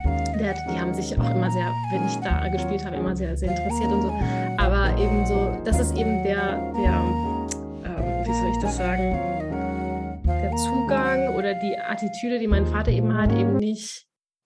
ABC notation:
X:1
M:3/4
L:1/16
Q:"Swing" 1/4=159
K:Ebdor
V:1 name="Flute"
f2 e2 g6 z2 | f2 b4 a4 g2- | g6- g z4 z | f2 b4 a2 g4 |
f2 e2 g6 z2 | f2 g4 g2 f2 b2- | b6 z4 z3/2 _f/2 | f2 b4 a2 g4 |
f2 e2 g6 z2 | f2 b4 a2 g4 | f8- f2 z2 | z12 |]
V:2 name="Grand piano"
[E,A,DGB]2 z4 [E,A,DGB]6 | [E,A,DGB]2 z6 [E,A,DGB]2 z2 | z2 [G,CFBd]2 z2 [E,A,DGA]2 z4 | z4 [E,A,DGB]2 z2 [E,A,DGB]2 z2 |
z2 [G,B,EAc]6 [F,B,EAc]4 | [E,A,DGB]2 z6 [E,A,DGB]2 z2 | [E,A,DGB]2 z2 [E,A,DGA]6 z2 | z6 [E,A,DGB]2 z4 |
[G,CFBd]2 z2 [E,A,DGB]6 z2 | z6 [E,A,DGB]2 z4 | z12 | [F,B,EAc]2 z6 [E,A,DGd]2 z2 |]
V:3 name="Trombone" clef=bass
z12 | z12 | z12 | F,2 B,4 A,2 G,4 |
F,2 E,2 G,6 z2 | F,2 G,4 G,2 F,2 B,2- | B,6 z4 z3/2 _F,/2 | F,2 B,4 A,2 G,4 |
F,2 E,2 G,6 z2 | F,2 B,4 A,2 G,4 | z12 | z4 F,2 A,2 B,2 C2 |]
V:4 name="Upright bass" clef=bass
E,,12 | B,,12 | E,,8 D,,4 | E,,8 B,,4 |
B,,,8- B,,,2 z2 | E,,12 | E,,8- E,,2 z2 | B,,,12 |
E,,12 | E,,12 | z12 | E,,4 B,,4 A,,4 |]